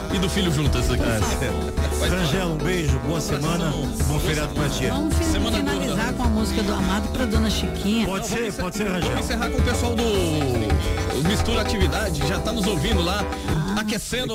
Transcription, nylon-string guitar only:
0.10 D3 B3 F#4 A4
0.36 B3 F#4 A4
0.65 A2
0.79 B3 F#4 A4
1.05 B3 F#4 A4
1.20 D3 B3 F#4 A4
1.47 B3 F#4 A4
1.76 A2
1.91 B3 F#4 A4
2.32 G3 B3 D4 A4
2.60 B3 D4 A4
2.89 D3
3.03 B3 D4 A4
3.29 B3 D4 A4
3.44 G3 B3 D4 A4
3.72 B3 D4 A4
4.00 D3
4.14 B3 D4 A4
4.56 A2 G3 C#4 E4
4.83 G3 C#4 E4
5.12 E3
5.26 G3 C#4 E4
5.51 G3 C#4 E4
5.67 A2 G3 C#4 E4
5.94 G3 C#4 E4
6.23 E3
6.37 G3 C#4 E4
6.79 D3 A3 C#4 F#4
7.19 A3 C#4 F#4
7.35 A2
7.62 A3 C#4 F#4
7.90 D3 A3 C#4 F#4
8.31 A3 C#4 F#4
8.46 A2
8.74 A3 C#4 F#4
9.02 B3 D4 A4 C#5
9.43 D4 A4 C#5
9.58 F#3
9.73 D4 A4 C#5
10.14 B3 D4 A4 C#5
10.54 D4 A4 C#5
10.70 F#3
10.84 D4 A4 C#5
11.26 E3 D4 G4 B4
11.52 D4 G4 B4
11.66 D4 G4 B4
11.82 B2
12.22 D4 G4 B4
12.37 E3
12.64 D4 G4 B4
12.93 B2 D4 G4 B4
13.20 D4 G4 B4
13.49 G3 D4 F#4 B4

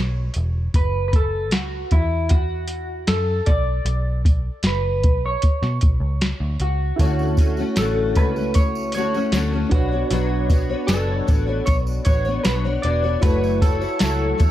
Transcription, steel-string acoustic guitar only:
7.00 D3 A3 C#4 F#4
7.38 D3 A3 C#4 F#4
7.58 A3 C#4 F#4
7.79 D3 A3 C#4 F#4
8.17 D3 A3 C#4 F#4
8.36 A3 C#4 F#4
8.95 D3 A3 C#4 F#4
9.14 A3 C#4 F#4
9.33 D3 A3 C#4 F#4
9.53 A3 C#4 F#4
9.72 B3 D4 F#4 C#5
9.92 B3 D4 F#4 C#5
10.12 B2 F#3 B3 D4 F#4 C#5
10.50 B3 D4 F#4 C#5
10.70 B3 D4 F#4 C#5
10.89 B2 F#3 B3 D4 F#4 C#5
11.27 B3 D4 F#4 C#5
11.47 B3 D4 F#4 C#5
12.05 B3 D4 F#4 C#5
12.25 B3 D4 F#4 C#5
12.44 B2 F#3 B3 D4 F#4 C#5
12.64 B3 D4 F#4 C#5
12.83 B3 D4 F#4 C#5
13.02 B3 D4 F#4 C#5
13.22 F#3 A3 E4 F#4 C#5
13.61 A3 E4 F#4 C#5
13.80 E4 F#4 C#5
14.00 F#3 A3 E4 F#4 C#5
14.38 A3 E4 F#4 C#5

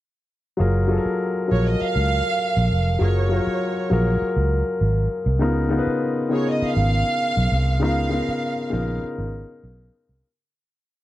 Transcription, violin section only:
1.52 C#5
1.67 D#5
1.82 F5
3.04 C#5
6.33 C#5
6.48 D#5
6.65 F5
7.83 F5

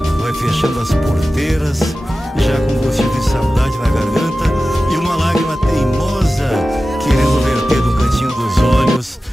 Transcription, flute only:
Already playing: D6
3.00 C6
3.28 A#5
3.57 C6
6.24 F5
6.54 G5
6.83 B5
7.13 C6
7.43 D6
8.01 D#6
8.32 C6

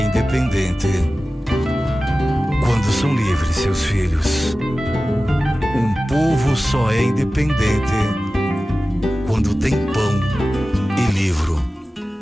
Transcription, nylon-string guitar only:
0.15 C4 F4 A4
0.83 B3 D4 G4
1.51 B3 D4 G4
2.19 C4 E4 G4
2.87 C4 E4 G4
3.56 B3 D4 G4
4.24 B3 D4 G4
4.93 C4 F4 A4
5.62 C4 F4 A4
6.30 C4 E4 G4
6.98 C4 E4 G4
7.66 C4 E4 G4
8.34 C4 E4 G4
9.02 B3 D4 G4
9.71 B3 D4 G4
10.39 C4 E4 G4
11.07 C4

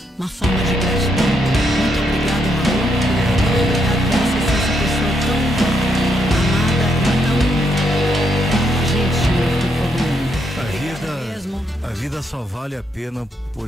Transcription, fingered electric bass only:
0.44 B0
1.16 C1
1.55 D1
2.64 B0
3.38 B0
4.09 C1
4.48 D1
5.57 B0
6.31 E1
7.03 F1
7.41 G1
8.49 E1
9.24 E1
9.97 F1
10.34 G1
11.43 B1

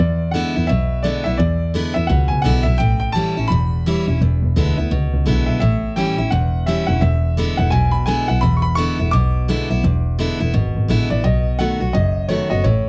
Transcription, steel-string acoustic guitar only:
0.00 E2
0.34 D3 G#3 B3 E4
0.56 B3 E4
0.69 B2
1.04 D3 G#3 B3 E4
1.26 B3 E4
1.39 E2
1.74 D3 G#3 B3 E4
1.96 B3 E4
2.09 B2
2.44 D3 G#3 B3 E4
2.65 B3 E4
2.80 A2
3.15 E3 G3 C#4 E4
3.37 C#4 E4
3.52 E2
3.86 E3 G3 C#4 E4
4.07 C#4 E4
4.22 E2
4.56 D3 G#3 B3 E4
4.77 B3 E4
4.91 B2
5.26 D3 G#3 B3 E4
5.61 A2
5.96 E3 G3 C#4 E4
6.18 C#4 E4
6.32 E2
6.67 E3 G3 C#4 E4
6.88 C#4 E4
7.02 E2
7.37 D3 G#3 B3 E4
7.58 B3 E4
7.72 B2
8.07 D3 G#3 B3 E4
8.29 B3 E4
8.43 E2
8.77 D3 G#3 B3 E4
8.99 B3 E4
9.13 B2
9.48 D3 G#3 B3 E4
9.70 B3 E4
9.84 E2
10.18 D3 G#3 B3 E4
10.40 B3 E4
10.54 B2
10.88 D3 G#3 B3 E4
11.10 B3 E4
11.24 B2
11.59 D#3 A3 B3 F#4
11.80 B3 F#4
11.95 F#2
12.29 D#3 A3 B3 F#4
12.50 B3 F#4
12.64 A2

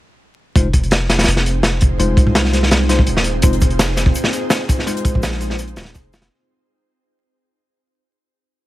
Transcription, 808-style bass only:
0.56 F1
1.28 F1
2.00 F1
2.17 C2
3.08 D#1
3.43 F1
5.15 A#1
5.77 D#1
5.95 F1

